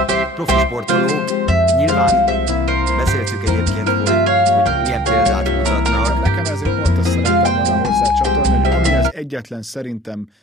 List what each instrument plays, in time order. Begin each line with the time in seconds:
0.09 upright bass C2, nylon-string guitar E3 G3 C4, cuban tres G4 C5 E5, maracas
0.48 upright bass C2, nylon-string guitar E3 G3 C4, cuban tres G4 C5 E5, maracas
0.88 nylon-string guitar C3 F3 G#3 C4 G4, cuban tres F4 C5, maracas
1.08 cuban tres C5, maracas
1.28 nylon-string guitar F3 G#3 C4 G4, maracas
1.48 upright bass F2, cuban tres E5, maracas
1.68 muted nylon-string guitar stroke, maracas
1.88 nylon-string guitar F3 G#3 C4 G4, cuban tres C5 F5, maracas
2.07 upright bass C2, nylon-string guitar F3 G#3 C4 G4, maracas
2.27 nylon-string guitar F3 G#3 C4 G4, cuban tres E5, maracas
2.47 nylon-string guitar C3 E3 A#3 C4 E4, cuban tres E5, maracas
2.68 cuban tres A#4 C5
2.87 nylon-string guitar E3 A#3 C4 E4, maracas
3.06 upright bass G2, cuban tres G4, maracas
3.27 muted nylon-string guitar stroke, maracas
3.46 upright bass F2, nylon-string guitar E3 A#3 C4 E4, cuban tres A#4, maracas
3.66 upright bass G2, nylon-string guitar E3 A#3 C4 E4, maracas
3.86 nylon-string guitar E3 A#3 C4 E4, cuban tres A#4, maracas
4.06 nylon-string guitar C#3 F3 A#3 F4 G4, cuban tres F4 E5, maracas
4.26 cuban tres C#5 F5
4.46 nylon-string guitar F3 A#3 F4 G4, maracas
4.66 upright bass C#2, cuban tres A#4 G5, maracas
4.86 muted nylon-string guitar stroke, maracas
5.06 nylon-string guitar F3 A#3 F4 G4, cuban tres C#5 F5, maracas
5.25 upright bass C2, nylon-string guitar F3 A#3 F4 G4, cuban tres C#5, maracas
5.46 nylon-string guitar F3 A#3 F4 G4, cuban tres E5, maracas
5.65 nylon-string guitar C3 E3 A#3 C4 E4, cuban tres A#4, maracas
5.85 cuban tres A#4, maracas
6.05 nylon-string guitar E3 A#3 C4 E4, maracas
6.25 upright bass G2, cuban tres G4, maracas
6.46 muted nylon-string guitar stroke, maracas
6.65 upright bass G2, nylon-string guitar E3 A#3 C4 E4, cuban tres A#4
6.85 upright bass F2, nylon-string guitar E3 A#3 C4 E4, maracas
7.05 nylon-string guitar E3 A#3 C4 E4, cuban tres G#4, maracas
7.25 nylon-string guitar C3 F3 G#3 C4 G4, cuban tres F4 F5, maracas
7.45 cuban tres C5 G5, maracas
7.65 nylon-string guitar F3 G#3 C4 G4, maracas
7.85 upright bass C2, cuban tres G#5, maracas
8.05 muted nylon-string guitar stroke, maracas
8.24 nylon-string guitar F3 G#3 C4 G4, cuban tres C5 G5, maracas
8.45 upright bass C2, nylon-string guitar F3 G#3 C4 G4, maracas
8.65 nylon-string guitar F3 G#3 C4 G4, cuban tres E5, maracas
8.72 cuban tres F5
8.85 nylon-string guitar C3 E3 A#3 C4 E4, cuban tres E5, maracas
9.05 cuban tres A#4